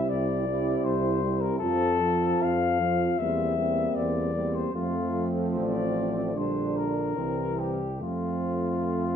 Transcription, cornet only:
Already playing: E5
0.09 D5
0.84 C5
1.41 A#4
1.59 A4
2.43 F5
3.18 E5
3.95 D5
4.54 C5
4.74 F4
5.57 D5
6.37 C5
6.76 A#4
7.59 G4
8.02 F4

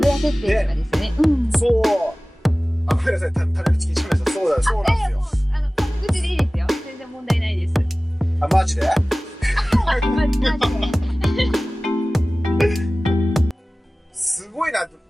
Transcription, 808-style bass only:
0.03 G1
0.48 G1
0.94 A1
1.24 C2
1.69 C2
2.45 E2
3.36 E2
3.66 D2
4.12 C2
4.57 F#1
4.88 G1
5.33 G1
5.78 A1
6.09 C2
6.54 C2
7.30 E2
8.21 E2
8.51 D2
8.96 C2
9.42 F#1
9.72 G1
10.18 G1
10.63 A1
10.94 C2
11.39 C2
12.15 E2
13.06 E2
13.36 D2

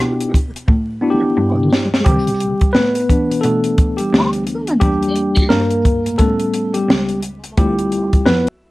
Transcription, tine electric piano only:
Already playing: B3 D4 E4 G4
1.01 B3 D4 E4 F#4
1.10 G4
2.05 G3 G4
2.73 B3 B4
3.09 E3 B3 D4
3.41 A3 A4
3.97 G3 G4
4.80 G3 A#3 D4 G4
5.49 A#3 A#4
6.18 G3 A3 B3 C#4 A4
6.74 G3 G4
7.57 G3 C4 E4 F4 G4
8.26 B3 B4

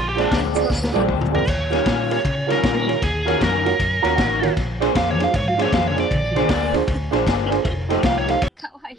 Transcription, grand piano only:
0.15 F4 G#4 C5 D5
0.55 F4 G#4 C5 D5
0.92 F4 G#4 C5 D5
1.31 F4 G#4 C5 D5
1.70 F4 G4 A#4 C#5
2.10 F4 G4 A#4 C#5
2.47 F4 G4 A#4 C#5
2.87 F4 G4 A#4 C#5
3.25 F4 F#4 A#4 C#5
3.65 F4 F#4 A#4 C#5
4.02 F4 F#4 A#4 C#5 A#5
4.16 F#5
4.42 F4 F#4 A#4 C#5
4.80 D4 F4 G#4 C5
5.19 D4 F4 G#4 C5
5.57 D4 F4 G#4 C5
5.95 D4 F4 G#4 C5
6.35 D4 F4 G#4 C5
6.72 D4 F4 G#4 C5
7.11 D4 F4 G#4 C5
7.50 D4 F4 G#4 C5
7.89 D#4 G4 A4 C5
8.27 D#4 G4 A4 C5

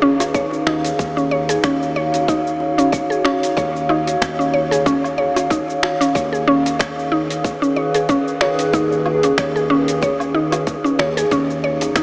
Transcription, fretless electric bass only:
Already playing: D#2
0.67 D#2
0.99 D#2
1.64 D#2
3.57 D#2
4.21 D#2
6.15 D#2
8.73 D#2
9.38 D#2
10.99 D#2
11.31 D#2
11.96 D#2

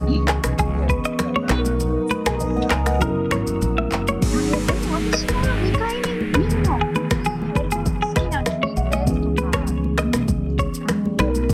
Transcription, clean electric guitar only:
0.29 G#4
0.59 G#4
0.90 B4
1.05 D#5
1.36 C#5
1.50 B4
2.11 B4
2.27 G#4
2.72 A#4
3.02 A#4
3.32 C#5
3.78 E5
4.09 C#5
4.53 B4
4.69 C#5
5.14 D#5
5.75 C#5
6.35 B4
6.81 G#4
6.96 B4
7.26 G#4
7.56 B4
7.72 G#4
8.02 G#4
8.17 B4
8.63 C#5
8.93 D#5
9.38 B4
9.54 C#5
9.99 D#5
10.59 C#5
11.20 B4

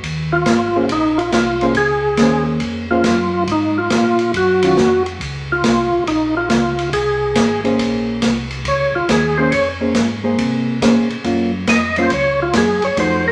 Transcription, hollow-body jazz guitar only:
0.76 A#3 C#4 G#4 C5
1.62 A#3 C#4 G#4 C5
2.20 A#3 C#4 G#4 C5
2.91 A#3 C#4 G#4 C5
4.63 D#3 F#3 C#4 F4
7.64 A#3 C#4 G#4 C5
9.38 A#3 C#4 G#4 C5
9.81 A#3 C#4 G#4 C5
10.24 A#3 G#4 C5
10.81 A#3 C#4 G#4 C5
11.24 F#3 A#3 C#4 F4
11.97 F#3 A#3 C#4 F4
12.97 F3 A3 D#4 F#4

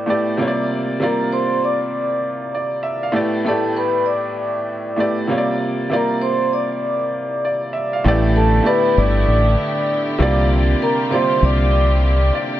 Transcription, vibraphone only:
Already playing: D5 D6
1.02 A#4 A#5
1.32 C5 C6
1.64 D5 D6
3.46 A4 A5
3.77 B4 B5
4.06 D5 D6
5.95 A#4 A#5
6.22 C5 C6
6.53 D5 D6
8.36 A4 A5
8.66 B4 B5
8.97 D5 D6
10.82 A#4 A#5
11.12 C5 C6
11.45 D5 D6

